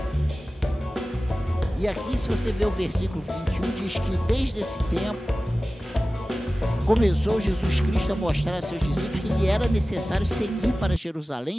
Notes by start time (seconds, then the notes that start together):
Already playing: A3 E4 F#4 C#5
0.13 D2, muted hollow-body jazz guitar stroke, closed hi-hat
0.29 muted hollow-body jazz guitar stroke, closed hi-hat
0.47 muted fingered electric bass stroke, muted hollow-body jazz guitar stroke, closed hi-hat
0.62 C#2 A3 E4 F#4 D5, kick, closed hi-hat
0.81 A3 E4 F#4 C#5, closed hi-hat
0.96 muted hollow-body jazz guitar stroke, snare, closed hi-hat
1.13 B1, muted hollow-body jazz guitar stroke, closed hi-hat
1.29 F#1 A3 E4 F#4 C#5, closed hi-hat
1.47 E1 A3 E4 F#4 C#5, closed hi-hat
1.62 F#1, kick, closed hi-hat
1.95 A#3 E4 A4 C#5, closed hi-hat
2.13 muted fingered electric bass stroke, kick, snare, closed hi-hat
2.29 F#1, snare, closed hi-hat
2.47 muted hollow-body jazz guitar stroke, closed hi-hat
2.62 A#3 E4 A4 C#5, kick, open hi-hat
2.80 muted hollow-body jazz guitar stroke, closed hi-hat
2.95 F#2, muted hollow-body jazz guitar stroke, kick, closed hi-hat
3.13 muted hollow-body jazz guitar stroke
3.28 A#3 E4 A4 E5, muted fingered electric bass stroke, closed hi-hat
3.46 F#2 A#3 E4 A4 C#5, kick, closed hi-hat
3.62 muted hollow-body jazz guitar stroke, snare, closed hi-hat
3.79 muted hollow-body jazz guitar stroke, closed hi-hat
3.95 F#1 A#3 E4 A4 C#5, closed hi-hat
4.12 E1 A#3 E4 A4 C#5, closed hi-hat
4.29 F#1, kick, closed hi-hat
4.47 closed hi-hat
4.61 A#3 E4 A4 C#5, closed hi-hat
4.80 B1, kick, snare, closed hi-hat
4.96 snare, closed hi-hat
5.13 muted hollow-body jazz guitar stroke
5.28 A#3 E4 A4 C#5, muted fingered electric bass stroke, kick, open hi-hat
5.46 A#1, muted hollow-body jazz guitar stroke, closed hi-hat
5.62 muted hollow-body jazz guitar stroke, closed hi-hat
5.80 muted hollow-body jazz guitar stroke, muted fingered electric bass stroke, snare
5.95 A1 A#3 E4 A4 E5, kick, closed hi-hat
6.13 A#3 E4 A4 C#5, closed hi-hat
6.29 muted hollow-body jazz guitar stroke, snare, closed hi-hat
6.47 F#1, muted hollow-body jazz guitar stroke, closed hi-hat
6.62 A#1 A#3 E4 A4 C#5, closed hi-hat
6.80 C#2, muted hollow-body jazz guitar stroke, closed hi-hat
6.96 D2 A3, kick, closed hi-hat, muted conga
7.29 F#3 A3 E4 F#4 C#5, closed hi-hat, muted conga, high conga
7.46 muted fingered electric bass stroke, muted clean electric guitar stroke, kick, snare, closed hi-hat, high conga
7.63 D2, snare, closed hi-hat, muted conga
7.80 A3, muted hollow-body jazz guitar stroke
7.95 A3 E4 F#4 C#5, muted clean electric guitar stroke, kick, open hi-hat, muted conga, high conga, low conga
8.14 A3, muted hollow-body jazz guitar stroke, closed hi-hat
8.29 D3, muted hollow-body jazz guitar stroke, kick, closed hi-hat, muted conga, high conga
8.47 E3, muted hollow-body jazz guitar stroke
8.62 A3 E4 F#4 D5, muted fingered electric bass stroke, muted clean electric guitar stroke, closed hi-hat, muted conga
8.80 D3 F#3 A3 E4 F#4 C#5, kick, closed hi-hat
8.96 muted hollow-body jazz guitar stroke, snare, closed hi-hat, muted conga
9.14 F#3, muted hollow-body jazz guitar stroke, closed hi-hat, high conga, low conga
9.29 D2 A3 E4 F#4 C#5, muted clean electric guitar stroke, closed hi-hat, muted conga, low conga
9.47 C#2 E3 A3 E4 F#4 C#5, closed hi-hat
9.63 D2 A3, kick, closed hi-hat
9.82 closed hi-hat
9.96 F#3 A3 E4 F#4 C#5, closed hi-hat, high conga
10.14 E2, muted clean electric guitar stroke, kick, closed hi-hat, high conga
10.31 snare, closed hi-hat, muted conga
10.48 A3, muted hollow-body jazz guitar stroke
10.63 A3 E4 F#4 C#5, muted clean electric guitar stroke, muted fingered electric bass stroke, kick, open hi-hat, high conga, low conga
10.81 D2 A3, muted hollow-body jazz guitar stroke, closed hi-hat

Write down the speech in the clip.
E aqui, se você vê o versículo 21, diz que desde esse tempo começou Jesus Cristo a mostrar a seus discípulos que lhe era necessário seguir para Jerusalém